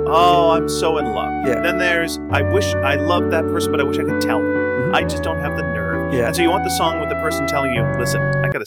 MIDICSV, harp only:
0, 0, Header, 1, 2, 480
1, 0, Start_track
1, 0, Tempo, 906344
1, 755, Tempo, 877193
1, 1230, Time_signature, 3, 2, 24, 8
1, 1715, Tempo, 914634
1, 4519, End_track
2, 0, Start_track
2, 0, Title_t, "Harp"
2, 0, Program_c, 0, 46
2, 0, Note_on_c, 0, 38, 31
2, 36, Note_on_c, 0, 62, 24
2, 39, Note_on_c, 0, 66, 24
2, 277, Note_off_c, 0, 62, 0
2, 280, Note_on_c, 0, 57, 23
2, 281, Note_off_c, 0, 66, 0
2, 283, Note_on_c, 0, 62, 25
2, 287, Note_on_c, 0, 66, 24
2, 518, Note_off_c, 0, 62, 0
2, 520, Note_off_c, 0, 66, 0
2, 524, Note_on_c, 0, 62, 23
2, 527, Note_on_c, 0, 66, 25
2, 751, Note_off_c, 0, 57, 0
2, 752, Note_off_c, 0, 62, 0
2, 754, Note_off_c, 0, 66, 0
2, 756, Note_on_c, 0, 57, 22
2, 759, Note_on_c, 0, 62, 24
2, 761, Note_on_c, 0, 66, 25
2, 985, Note_off_c, 0, 62, 0
2, 986, Note_off_c, 0, 66, 0
2, 990, Note_on_c, 0, 62, 23
2, 995, Note_on_c, 0, 66, 27
2, 1229, Note_on_c, 0, 42, 32
2, 1253, Note_off_c, 0, 38, 0
2, 1457, Note_off_c, 0, 66, 0
2, 1458, Note_off_c, 0, 62, 0
2, 1463, Note_on_c, 0, 62, 26
2, 1465, Note_on_c, 0, 66, 28
2, 1693, Note_off_c, 0, 57, 0
2, 1695, Note_off_c, 0, 62, 0
2, 1698, Note_off_c, 0, 66, 0
2, 1699, Note_on_c, 0, 57, 25
2, 1702, Note_on_c, 0, 62, 26
2, 1705, Note_on_c, 0, 66, 26
2, 1939, Note_off_c, 0, 62, 0
2, 1943, Note_off_c, 0, 66, 0
2, 1945, Note_on_c, 0, 62, 25
2, 1949, Note_on_c, 0, 66, 24
2, 2180, Note_off_c, 0, 57, 0
2, 2184, Note_off_c, 0, 62, 0
2, 2186, Note_on_c, 0, 57, 25
2, 2187, Note_off_c, 0, 66, 0
2, 2190, Note_on_c, 0, 62, 24
2, 2194, Note_on_c, 0, 66, 27
2, 2427, Note_off_c, 0, 62, 0
2, 2427, Note_off_c, 0, 66, 0
2, 2432, Note_on_c, 0, 62, 25
2, 2436, Note_on_c, 0, 66, 27
2, 2667, Note_on_c, 0, 40, 36
2, 2685, Note_off_c, 0, 57, 0
2, 2688, Note_off_c, 0, 42, 0
2, 2689, Note_off_c, 0, 62, 0
2, 2689, Note_off_c, 0, 66, 0
2, 2914, Note_on_c, 0, 64, 26
2, 2918, Note_on_c, 0, 67, 29
2, 3149, Note_off_c, 0, 64, 0
2, 3151, Note_off_c, 0, 67, 0
2, 3152, Note_on_c, 0, 61, 28
2, 3157, Note_on_c, 0, 64, 27
2, 3158, Note_on_c, 0, 67, 27
2, 3391, Note_off_c, 0, 64, 0
2, 3393, Note_off_c, 0, 67, 0
2, 3396, Note_on_c, 0, 64, 27
2, 3401, Note_on_c, 0, 67, 28
2, 3621, Note_off_c, 0, 61, 0
2, 3623, Note_on_c, 0, 61, 25
2, 3632, Note_off_c, 0, 67, 0
2, 3633, Note_off_c, 0, 64, 0
2, 3639, Note_on_c, 0, 64, 25
2, 3653, Note_on_c, 0, 67, 29
2, 3871, Note_off_c, 0, 64, 0
2, 3873, Note_off_c, 0, 67, 0
2, 3877, Note_on_c, 0, 64, 26
2, 3879, Note_on_c, 0, 67, 30
2, 4115, Note_on_c, 0, 30, 36
2, 4136, Note_off_c, 0, 40, 0
2, 4137, Note_off_c, 0, 64, 0
2, 4138, Note_off_c, 0, 67, 0
2, 4345, Note_off_c, 0, 61, 0
2, 4351, Note_on_c, 0, 61, 28
2, 4357, Note_on_c, 0, 66, 30
2, 4519, Note_off_c, 0, 30, 0
2, 4519, Note_off_c, 0, 61, 0
2, 4519, Note_off_c, 0, 66, 0
2, 4519, End_track
0, 0, End_of_file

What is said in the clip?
Oh, I'm so in love. Yeah. Then there's I wish I loved that person, but I wish I could tell them. Mhm. I just don't have the nerve. Yeah. And so you want the song with the person telling you, "Listen, I got a